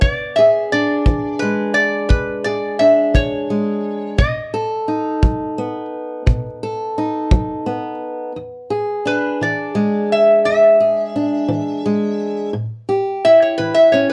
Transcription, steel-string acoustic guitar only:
Already playing: B3
0.03 E2
0.39 G#4
0.73 D4
1.07 E3
1.42 G#3
2.10 E2
2.46 G#4
2.80 D4
3.14 E3
3.50 G#3
4.19 B2
4.54 A4
4.88 D#4
5.22 F#3
5.58 B3
6.26 B2
6.63 A4
6.98 D#4
7.32 F#3
7.66 B3
8.36 E2
8.70 G#4
9.05 D4
9.41 E3
9.75 G#3
10.46 E2
10.80 G#4
11.16 D4
11.48 E3
11.86 G#3
12.53 A2
12.89 G4
13.25 E4
13.59 E3
13.94 C#4

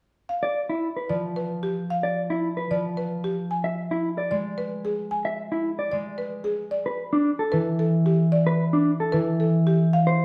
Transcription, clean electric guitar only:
0.43 D5
0.69 E4
0.97 B4
2.03 D5
2.30 E4
2.57 B4
3.64 E5
3.91 E4
4.18 D5
5.25 E5
5.52 E4
5.79 D5
6.86 B4
7.13 D4
7.39 A4
8.47 B4
8.73 D4
9.00 A4
10.07 C5

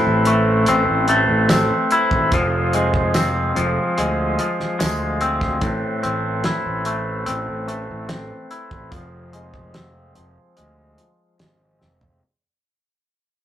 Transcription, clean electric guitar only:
Already playing: A2 C4 E4
0.27 A3
0.68 C4
1.09 A3
1.50 C4
1.92 E4
2.34 F3
2.74 G#3
3.15 C4
3.56 F3
3.98 G#3
4.39 F3
4.79 G#3
5.21 C4
5.62 A2
6.03 C4
6.46 E4
6.86 A3
7.26 C4
7.68 A3
8.09 C4
8.51 E4
8.91 F3
9.33 G#3
9.74 C4
10.16 F3
10.57 G#3
10.98 F3
11.39 G#3
11.80 C4

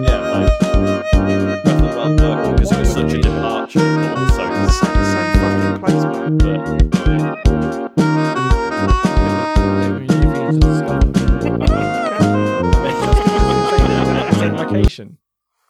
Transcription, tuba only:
0.20 D#2
0.33 G2
0.60 D#2
0.74 G2
1.13 G2
1.65 D#3
2.04 D#3
2.44 C2
2.70 C#2
2.97 D#2
3.23 D#2
3.75 D#3
4.15 C3
4.42 D#2
4.55 G2
4.81 D#2
4.95 G2
5.34 G2
5.87 D#3
6.26 D#3
6.66 D#2
7.06 D#3
7.45 D#2
7.98 D#3
8.37 C3
8.64 D#2
8.77 G2
9.04 D#2
9.17 G2
9.56 G2
10.08 D#3
10.48 D#3
10.88 C#2
11.14 C2
11.40 A#1
11.67 G#1
12.19 G#2
12.59 F2
12.86 G#1
12.99 C2
13.25 G#1
13.39 C2
13.78 C2
14.31 G#2
14.71 G#2

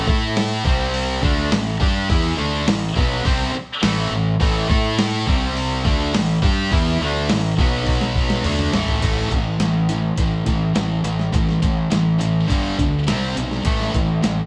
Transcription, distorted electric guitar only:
0.07 A3 E4 A4
0.65 C3 G3 C4
1.22 D3 A3 D4
1.52 A2 E3
1.80 G3 D4 G4
2.09 E3 B3 E4
2.38 D3 A3 D4
2.67 A2 E3
2.96 B2 F#3 B3
3.25 C3 G3 C4
3.54 muted distorted electric guitar stroke
3.82 A2 E3 A3
4.12 A2 E3
4.40 A2 E3 A3
4.69 A3 E4 A4
5.27 C3 G3 C4
5.85 D3 A3 D4
6.14 A2 E3
6.42 G3 D4 G4
6.72 E3 B3 E4
7.01 D3 A3 D4
7.30 A2 E3
7.59 B2 F#3 B3
8.44 D3 A3 D4
8.73 A2 E3 A3
9.02 A2 E3 A3
9.31 A2 E3
9.61 A2 E3
9.89 A2 E3
10.18 A2 E3
10.47 A2 E3
10.75 A2 E3
11.04 A2 E3
11.33 A2 E3
11.62 A2 E3
11.91 A2 E3
12.20 A2 E3
12.48 G2 D3 G3
12.78 G2 D3
13.07 C3 G3 C4
13.36 C3 G3
13.65 A2 E3 A3
13.94 A2 E3
14.23 A2 E3

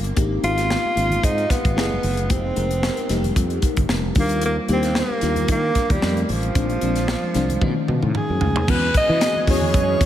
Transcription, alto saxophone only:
0.44 F4
1.24 D#4
1.51 B3
2.31 C4
4.20 A#3
4.45 A#3
4.72 C4
4.98 A#3
5.51 A#3
5.92 G3
6.24 G3
6.30 F3
8.17 G#4
8.70 B4
8.97 D#5
9.51 C#5

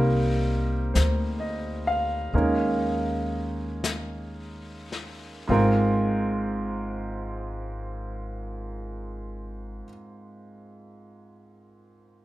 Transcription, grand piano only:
Already playing: G3 A#3 C4 D#4 A#4 C5
0.94 C5
1.40 D#5
1.87 F5
2.34 G#3 A#3 C#4 D#4 A#4
5.48 G#2 G#3 C4 F4
5.52 A#4

